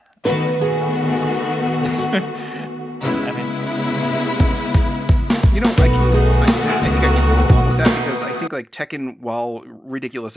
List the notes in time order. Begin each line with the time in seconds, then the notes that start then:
0.25 D#3 A3 B3 F#4 B4
0.59 D#3 A3 B3 F#4 G#4
1.98 F#4
3.02 C#3 G#3 B3 E4
3.35 C#3 G#3 B3 E4
4.40 kick
4.74 kick
5.09 kick
5.30 snare
5.43 kick
5.64 snare
5.76 B1 D#3 A3 B3 F#4 B4 F#5 D#6, kick, closed hi-hat, shaker
5.98 D#3 B3 F#4, shaker
6.11 D#3 F#3 A3 B3 D#4 F#4 G#4, shaker
6.33 shaker
6.47 snare, closed hi-hat, shaker
6.67 G#3 E4 G#4, shaker
6.81 C#2, closed hi-hat, shaker
7.02 D#3 B3 F#4, shaker
7.16 closed hi-hat, shaker
7.36 shaker
7.50 B1 F#4, kick, shaker
7.70 shaker
7.84 B2 A3 D#4, snare, closed hi-hat, shaker
8.06 shaker
8.20 shaker
8.21 shaker
8.39 shaker